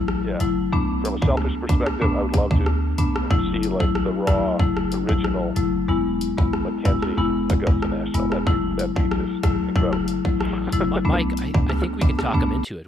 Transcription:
Already playing: A1
0.08 cross-stick
0.40 F#1 F#3 A3 E4, closed hi-hat
0.72 B1 A3 B3 D4
1.05 closed hi-hat
1.22 C#2 A3 B3 D4, kick
1.37 cross-stick
1.69 B1 A3 B3 D4, kick, closed hi-hat
1.86 cross-stick
2.01 B1 A3 B3 D4
2.34 kick, closed hi-hat
2.51 D2 A3 B3 D4, kick
2.66 cross-stick
2.98 B1 A3 B3 D4, closed hi-hat
3.16 cross-stick
3.30 F#1 F#3 A3 E4, kick
3.63 closed hi-hat
3.80 A1 F#3 A3 E4, kick
3.95 cross-stick
4.27 G#1 F#3 A3 E4, kick, cross-stick, closed hi-hat
4.59 F#1 F#3 A3 E4, kick
4.77 cross-stick
4.92 closed hi-hat
5.09 A1 F#3 A3 E4, kick
5.24 cross-stick
5.56 F#1 F#3 A3 E4, closed hi-hat
5.88 E1 G#3 B3 E4
6.21 closed hi-hat
6.38 G#1 G#3 B3 E4, kick
6.53 cross-stick
6.85 F#1 G#3 B3 E4, kick, closed hi-hat
7.02 cross-stick
7.17 E1 G#3 B3 E4
7.50 kick, closed hi-hat
7.67 G#1 G#3 B3 E4, kick
7.82 cross-stick
8.14 E1 G#3 B3 E4, closed hi-hat
8.32 cross-stick
8.47 F#1 F#3 A3 E4, kick
8.79 closed hi-hat
8.96 A1 F#3 A3 E4, kick
9.11 cross-stick
9.43 G#1 F#3 A3 E4, kick, cross-stick, closed hi-hat
9.76 F#1 F#3 A3 E4, kick
9.93 cross-stick
10.08 closed hi-hat
10.25 A1 F#3 A3 E4, kick
10.41 cross-stick
10.72 F#1 F#3 A3 E4, closed hi-hat
11.05 B1 A3 B3 D4
11.37 closed hi-hat
11.54 C#2 A3 B3 D4, kick
11.70 cross-stick
12.01 B1 A3 B3 D4, kick, closed hi-hat
12.19 cross-stick
12.34 B1 A3 B3 D4

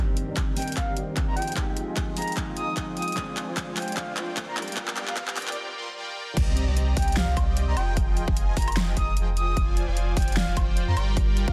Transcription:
Already playing: C2 C3 D#3 A#3 C4 D4 G4 D5 D#5 A#5, riser
0.00 G4
0.17 closed hi-hat
0.28 C2 C4 G4 D5 D#5 A#5
0.37 kick, clap, closed hi-hat
0.55 C2 D#3 A#3 C4 D4 G4 D5 D#5 G5 A#5, open hi-hat
0.59 A#4, closed hi-hat
0.68 closed hi-hat
0.72 closed hi-hat
0.76 F5, kick, clap, closed hi-hat
0.88 C2 C4 G4 D5 D#5 A#5
0.97 C2 C4 G4 D5 D#5 G5, closed hi-hat
1.17 kick, clap, closed hi-hat
1.27 C2 C4 G4 D5 D#5 A#5 C6
1.36 F1 F3 F4 G#4 D#5 G5, closed hi-hat
1.42 closed hi-hat
1.47 closed hi-hat
1.52 F3 G#3, closed hi-hat
1.56 F3 G#3 C4 D#4 G4, kick, clap, closed hi-hat
1.77 closed hi-hat
1.87 F1 F3 F4 G#4 D#5 G#5
1.97 kick, clap, closed hi-hat
2.15 F1 F3 G#3 C4 D#4 F4 G#4 D#5 G5 A#5, open hi-hat
2.19 G#4, closed hi-hat
2.28 closed hi-hat
2.32 closed hi-hat
2.37 kick, clap, closed hi-hat
2.57 F1 F3 F4 G#4 D#5 A#5 D#6, closed hi-hat
2.77 F1 F3 F4 G#4 D#5 G5, kick, clap, closed hi-hat
2.97 D#6, closed hi-hat
3.02 closed hi-hat
3.08 closed hi-hat
3.12 F3 G#3, closed hi-hat
3.16 F1 F3 C4 D4 F4 G#4 C5 D5 G#5, kick, clap, closed hi-hat
3.37 clap, closed hi-hat
3.48 F1 F3 F4 C5 D5 G#5
3.57 kick, clap, closed hi-hat
3.75 F3 G#3 D4 F4 C5 D5 G5 G#5, clap, open hi-hat
3.82 closed hi-hat
3.88 closed hi-hat
3.92 closed hi-hat
3.97 F5, kick, clap, closed hi-hat
4.08 F3 F4 C5 D5 G#5
4.17 F3 F4 C5 D5 G5, clap, closed hi-hat
4.37 kick, clap, closed hi-hat
4.48 F3 F4 C5 D5 A#5 C6
4.57 G1 G3 F4 A#4 D5 G5, clap, closed hi-hat
4.62 closed hi-hat
4.68 closed hi-hat
4.72 F3 G3, closed hi-hat
4.77 A#3 D4 G4, kick, clap, closed hi-hat
4.88 clap
4.97 clap, closed hi-hat
5.08 G1 G3 F4 A#4 D5 F5 A#5, clap
5.17 F5, kick, clap, closed hi-hat
5.28 clap
5.36 F3 G3 A#3 D4 F4 A#4 D5 G5, clap, open hi-hat
5.42 closed hi-hat
5.48 D5, clap, closed hi-hat
5.52 closed hi-hat
5.77 G3 F4 A#4 D5 C6
5.97 G3 F4 A#4 D5 G5
6.37 C2 C4 G4 D5 D#5 A#5, kick, closed hi-hat, crash, impact
6.57 closed hi-hat
6.68 C2 C4 G4 D5 D#5 A#5
6.77 closed hi-hat
6.97 C2 C4 G4 D5 D#5 G5 A#5, kick, open hi-hat
7.02 closed hi-hat
7.08 closed hi-hat
7.12 closed hi-hat
7.17 F5, snare, closed hi-hat
7.28 C2 C4 G4 D5 D#5 A#5
7.37 C2 C4 G4 D5 D#5 G5, kick, closed hi-hat, high woodblock
7.57 closed hi-hat
7.68 C2 C4 G4 D5 D#5 A#5 C6
7.77 F1 F3 F4 G#4 D#5 G5, closed hi-hat, high woodblock
7.97 kick, closed hi-hat
8.17 closed hi-hat
8.28 F1 F3 F4 G#4 D#5 G#5, kick
8.37 closed hi-hat
8.57 F1 F3 F4 G#4 D#5 G5 A#5, kick, open hi-hat
8.62 closed hi-hat
8.68 closed hi-hat, high woodblock
8.72 closed hi-hat
8.77 snare, closed hi-hat, high woodblock
8.97 F1 F3 F4 G#4 D#5 A#5 D#6, kick, closed hi-hat
9.17 F1 F3 F4 G#4 D#5 G5, closed hi-hat
9.37 D#6, closed hi-hat
9.57 F1 F3 F4 C5 D5 G#5, kick, closed hi-hat
9.77 closed hi-hat
9.88 F1 F3 F4 C5 D5 G#5
9.97 closed hi-hat
10.17 F1 F3 F4 C5 D5 G5 G#5, kick, open hi-hat
10.22 closed hi-hat
10.28 closed hi-hat
10.32 closed hi-hat
10.37 F5, snare, closed hi-hat
10.48 F1 F3 F4 C5 D5 G#5
10.57 F1 F3 F4 C5 D5 G5, kick, closed hi-hat, high woodblock
10.77 closed hi-hat
10.88 F2 F3 F4 C5 D5 A#5 C6
10.97 G1 G3 F4 A#4 D5 G5, closed hi-hat, high woodblock
11.17 kick, closed hi-hat
11.37 closed hi-hat
11.48 G1 G3 F4 A#4 D5 F5 A#5, kick

